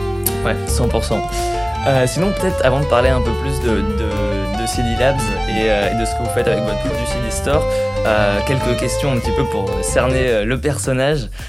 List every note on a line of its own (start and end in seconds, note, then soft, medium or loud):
0.00 0.62 G2 medium
0.00 0.24 F4 medium
0.00 0.23 G4 medium
0.26 0.67 A#3 medium
0.26 0.70 G4 medium
0.68 1.08 D2 medium
0.68 1.10 D4 medium
0.68 0.91 A#4 medium
0.90 1.10 D5 medium
1.11 1.31 A#1 medium
1.11 1.53 F4 medium
1.11 1.31 F5 medium
1.32 2.33 A1 medium
1.32 1.72 F5 medium
1.54 1.75 A4 medium
1.75 2.17 A3 medium
1.75 1.98 G5 loud
1.97 2.18 E5 medium
2.18 2.39 E4 medium
2.18 2.41 D5 medium
2.39 2.99 E2 medium
2.39 2.81 A4 medium
2.39 2.84 C#5 medium
2.82 3.24 C#4 medium
2.82 3.26 B4 loud
3.03 4.04 D2 medium
3.25 3.67 F#4 medium
3.25 3.68 A4 medium
3.68 4.10 A3 medium
3.68 3.91 A4 medium
3.90 4.13 A#4 medium
4.10 4.50 A1 medium
4.10 4.53 D4 medium
4.10 4.34 C5 medium
4.32 4.55 D5 medium
4.53 4.73 G1 medium
4.53 4.95 F#4 medium
4.53 4.75 F#5 medium
4.75 5.76 F1 medium
4.75 5.15 F#5 medium
4.97 5.17 A4 medium
5.18 5.60 A3 medium
5.18 5.38 A5 loud
5.40 5.84 G5 medium
5.61 5.81 D#4 medium
5.82 6.42 A1 medium
5.82 6.23 A4 medium
5.82 6.25 F5 medium
6.25 6.66 C4 medium
6.46 7.47 C2 medium
6.46 6.91 D#5 medium
6.68 7.09 D4 medium
6.90 7.32 D5 medium
7.10 7.52 G3 medium
7.53 8.13 G2 medium
7.53 7.95 C4 medium
7.53 8.19 C5 loud
7.96 8.38 D4 medium
8.17 9.18 A2 medium
8.17 8.60 D5 medium
8.39 8.60 A4 medium
8.60 9.02 A3 medium
8.60 8.84 D#5 loud
8.82 9.24 C5 medium
9.03 9.23 D#4 medium
9.24 9.84 D#2 medium
9.24 9.64 A#4 loud
9.24 9.66 A5 medium
9.67 10.08 C4 medium
9.67 9.90 A4 medium
9.88 10.24 D2 medium
9.88 10.12 C5 medium
10.10 10.24 F#4 medium
10.10 10.24 D5 medium